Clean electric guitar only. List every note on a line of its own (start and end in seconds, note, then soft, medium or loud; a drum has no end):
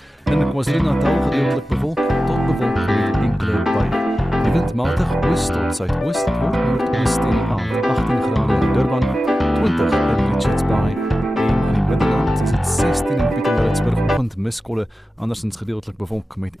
0.26 0.51 D4 medium
0.26 0.51 E4 medium
0.26 0.51 B4 medium
0.53 muted clean electric guitar stroke soft
0.66 0.77 D4 soft
0.66 0.78 E4 medium
0.66 0.78 B4 medium
0.79 muted clean electric guitar stroke soft
0.92 1.03 D4 medium
0.92 1.04 E4 medium
0.92 1.04 B4 medium
1.05 1.21 D4 medium
1.05 1.18 E4 medium
1.05 1.17 B4 medium
1.19 muted clean electric guitar stroke soft
1.31 muted clean electric guitar stroke soft
1.44 1.56 D4 medium
1.44 1.56 E4 medium
1.44 1.57 B4 medium
1.71 muted clean electric guitar stroke soft
1.83 muted clean electric guitar stroke soft
1.97 2.09 D4 medium
1.97 2.08 E4 medium
1.97 2.17 B4 medium
2.09 muted clean electric guitar stroke soft
2.35 2.59 A3 medium
2.35 2.60 E4 medium
2.35 2.60 G4 medium
2.61 muted clean electric guitar stroke soft
2.75 2.86 A3 soft
2.75 2.87 E4 medium
2.75 2.87 G4 medium
3.01 3.12 A3 medium
3.01 3.13 E4 medium
3.01 3.13 G4 medium
3.13 3.30 A3 medium
3.13 3.27 E4 medium
3.13 3.26 G4 medium
3.27 muted clean electric guitar stroke soft
3.40 muted clean electric guitar stroke soft
3.53 3.64 A3 medium
3.53 3.65 E4 medium
3.53 3.65 G4 medium
3.65 muted clean electric guitar stroke soft
3.79 muted clean electric guitar stroke soft
3.92 muted clean electric guitar stroke soft
4.06 4.17 A3 medium
4.06 4.17 E4 medium
4.06 4.18 G4 medium
4.18 muted clean electric guitar stroke soft
4.32 muted clean electric guitar stroke soft
4.44 4.68 D4 medium
4.44 4.68 G4 medium
4.44 4.69 B4 medium
4.70 muted clean electric guitar stroke soft
4.84 4.95 D4 soft
4.84 4.95 G4 medium
4.84 4.96 B4 medium
4.96 muted clean electric guitar stroke soft
5.10 5.21 D4 medium
5.10 5.21 G4 medium
5.10 5.22 B4 medium
5.22 5.39 D4 medium
5.22 5.36 G4 medium
5.22 5.35 B4 medium
5.36 muted clean electric guitar stroke soft
5.48 muted clean electric guitar stroke soft
5.62 5.73 D4 medium
5.62 5.74 G4 medium
5.62 5.74 B4 medium
5.75 muted clean electric guitar stroke soft
5.88 muted clean electric guitar stroke soft
6.01 muted clean electric guitar stroke soft
6.14 6.25 D4 medium
6.14 6.26 G4 medium
6.14 6.26 B4 medium
6.27 muted clean electric guitar stroke soft
6.40 muted clean electric guitar stroke soft
6.53 6.77 C4 medium
6.53 6.77 G4 medium
6.53 6.77 B4 loud
6.79 muted clean electric guitar stroke soft
6.92 7.04 C4 medium
6.92 7.04 G4 medium
6.92 7.04 B4 medium
7.18 7.29 C4 medium
7.18 7.30 G4 medium
7.18 7.30 B4 medium
7.31 7.47 C4 medium
7.31 7.44 G4 medium
7.31 7.43 B4 medium
7.45 muted clean electric guitar stroke soft
7.57 muted clean electric guitar stroke soft
7.70 7.82 C4 medium
7.70 7.82 G4 medium
7.70 7.82 B4 medium
7.83 muted clean electric guitar stroke soft
7.96 muted clean electric guitar stroke soft
8.09 muted clean electric guitar stroke soft
8.23 8.34 C4 medium
8.23 8.34 G4 medium
8.23 8.35 B4 medium
8.35 muted clean electric guitar stroke soft
8.49 muted clean electric guitar stroke soft
8.61 8.82 D4 medium
8.61 8.74 E4 medium
8.61 8.74 B4 medium
8.75 muted clean electric guitar stroke soft
8.87 9.01 D4 medium
8.87 9.00 E4 medium
8.87 9.00 B4 medium
9.01 9.12 D4 medium
9.01 9.13 E4 medium
9.01 9.14 C5 medium
9.13 9.34 D4 medium
9.13 9.27 E4 medium
9.13 9.26 B4 medium
9.27 muted clean electric guitar stroke soft
9.39 muted clean electric guitar stroke soft
9.53 9.64 D4 medium
9.53 9.65 E4 medium
9.53 9.65 B4 medium
9.79 9.90 D4 medium
9.79 9.91 E4 medium
9.79 9.92 B4 medium
9.92 10.08 D4 medium
9.92 10.05 E4 medium
9.92 10.05 C5 medium
10.05 muted clean electric guitar stroke soft
10.18 muted clean electric guitar stroke soft
10.31 10.44 D4 medium
10.31 10.43 E4 medium
10.31 10.51 B4 medium
10.44 muted clean electric guitar stroke soft
10.58 muted clean electric guitar stroke soft
10.70 10.90 A3 medium
10.70 10.83 E4 medium
10.70 10.82 G4 loud
10.84 muted clean electric guitar stroke soft
10.96 11.10 A3 medium
10.96 11.09 E4 medium
10.96 11.09 G4 medium
11.10 11.21 A3 medium
11.10 11.21 E4 medium
11.10 11.22 A4 medium
11.22 11.43 A3 medium
11.22 11.35 E4 medium
11.22 11.35 G4 loud
11.36 muted clean electric guitar stroke soft
11.48 muted clean electric guitar stroke soft
11.62 11.73 A3 medium
11.62 11.73 E4 medium
11.62 11.73 G4 medium
11.74 muted clean electric guitar stroke soft
11.88 11.99 A3 medium
11.88 11.99 E4 medium
11.88 12.01 G4 medium
12.00 12.17 A3 medium
12.00 12.13 E4 medium
12.00 12.14 A4 medium
12.14 muted clean electric guitar stroke soft
12.26 muted clean electric guitar stroke soft
12.40 12.51 A3 medium
12.40 12.51 E4 medium
12.40 12.52 G4 medium
12.52 muted clean electric guitar stroke soft
12.66 muted clean electric guitar stroke soft
12.78 12.99 D4 medium
12.78 12.92 G4 loud
12.78 12.91 B4 loud
12.92 muted clean electric guitar stroke medium
13.04 13.18 D4 medium
13.04 13.18 G4 medium
13.04 13.18 B4 medium
13.18 13.29 D4 soft
13.18 13.30 G4 medium
13.18 13.31 D5 medium
13.30 13.51 D4 medium
13.30 13.44 G4 medium
13.30 13.43 B4 medium
13.44 muted clean electric guitar stroke soft
13.57 muted clean electric guitar stroke soft
13.71 13.82 D4 medium
13.71 13.82 G4 medium
13.71 13.82 B4 medium
13.83 muted clean electric guitar stroke soft
13.97 14.08 D4 medium
13.97 14.08 G4 medium
13.97 14.09 B4 medium
14.09 14.17 D4 medium
14.09 14.17 G4 medium
14.09 14.17 D5 medium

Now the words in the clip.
In KwaZulu-Natal gedeeltelik bewolk tot bewolk met enkele buie. Die wind matig oos tot suidoos. Dit word noordoos teen die aand 18 grade in Durban, 20 in Richards Bay en in die Middelland is dit 16 in Pietermaritzburg oggend miskolle andersins gedeeltelik bewolk met